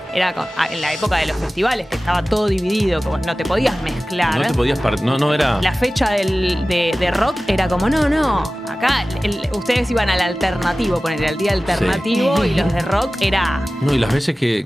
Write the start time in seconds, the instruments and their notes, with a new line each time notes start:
Already playing: riser
0.09 grand piano E5
0.19 grand piano E5, reverse cymbal
0.31 grand piano A4
0.41 grand piano E5
0.52 grand piano A4
0.63 grand piano E5
0.74 grand piano A4
0.84 grand piano E5
0.96 grand piano A4
1.06 wobble bass A1, ambient pad A3 E4 C5, kick, closed hi-hat, crash, sub drop
1.28 closed hi-hat
1.36 ambient pad E5
1.50 closed hi-hat
1.65 ambient pad A5
1.71 closed hi-hat
1.93 wobble bass A1, snare, clap, closed hi-hat
2.15 closed hi-hat
2.26 kick, closed hi-hat
2.36 closed hi-hat
2.48 kick, closed hi-hat
2.58 open hi-hat
2.70 closed hi-hat
2.75 closed hi-hat
2.80 wobble bass C2, kick, closed hi-hat
3.02 closed hi-hat
3.23 closed hi-hat
3.45 wobble bass B1, snare, closed hi-hat
3.57 wobble bass E1
3.67 snare, clap, closed hi-hat
3.89 snare, closed hi-hat
4.00 closed hi-hat
4.10 closed hi-hat
4.22 wobble bass E1, closed hi-hat
4.32 open hi-hat
4.44 closed hi-hat
4.49 closed hi-hat
4.54 wobble bass A1, ambient pad D5, kick, closed hi-hat
4.76 closed hi-hat
4.97 closed hi-hat
5.19 closed hi-hat
5.41 wobble bass A1, snare, clap, closed hi-hat
5.63 closed hi-hat
5.74 kick, closed hi-hat
5.84 closed hi-hat
5.96 kick, closed hi-hat
6.06 open hi-hat
6.18 closed hi-hat
6.23 closed hi-hat
6.28 wobble bass C2, kick, closed hi-hat
6.50 closed hi-hat
6.71 closed hi-hat
6.93 wobble bass B1, snare, closed hi-hat
7.05 wobble bass A1
7.15 snare, clap, closed hi-hat
7.36 snare, closed hi-hat
7.48 wobble bass A1, closed hi-hat
7.58 closed hi-hat
7.70 wobble bass E1, closed hi-hat
7.80 open hi-hat
7.92 closed hi-hat
7.97 closed hi-hat
8.02 wobble bass A1, ambient pad C5, kick, closed hi-hat
8.23 closed hi-hat
8.45 closed hi-hat
8.61 ambient pad C6
8.67 closed hi-hat
8.89 wobble bass A1, snare, clap, closed hi-hat
9.10 closed hi-hat
9.22 kick, closed hi-hat
9.32 closed hi-hat
9.44 kick, closed hi-hat
9.54 open hi-hat
9.65 closed hi-hat
9.71 closed hi-hat
9.76 wobble bass C2, kick, closed hi-hat
9.97 closed hi-hat
10.19 closed hi-hat
10.41 wobble bass B1, snare, closed hi-hat
10.52 wobble bass E1
10.63 snare, clap, closed hi-hat
10.84 snare, closed hi-hat
10.96 closed hi-hat
11.06 closed hi-hat
11.18 wobble bass E1, closed hi-hat
11.28 open hi-hat
11.39 closed hi-hat
11.44 closed hi-hat
11.49 wobble bass A1, ambient pad B3, kick, closed hi-hat
11.71 closed hi-hat
11.93 closed hi-hat
12.15 closed hi-hat
12.36 wobble bass A1, snare, clap, closed hi-hat
12.58 closed hi-hat
12.70 kick, closed hi-hat
12.80 closed hi-hat
12.92 kick, closed hi-hat
13.02 open hi-hat
13.13 closed hi-hat
13.18 closed hi-hat
13.23 wobble bass C2, kick, closed hi-hat
13.45 closed hi-hat
13.67 closed hi-hat
13.89 wobble bass B1, snare, closed hi-hat
14.00 wobble bass E1
14.10 snare, clap, closed hi-hat, high tom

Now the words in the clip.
Era con- ah, en la época de los festivales, que estaba todo dividido, que vos no te podías mezclar. No te podías... No, no era... La fecha del- de, de rock era como, no, no, acá el- ustedes iban al alternativo, ponerle al día alternativo, y los de rock era No, y las veces que,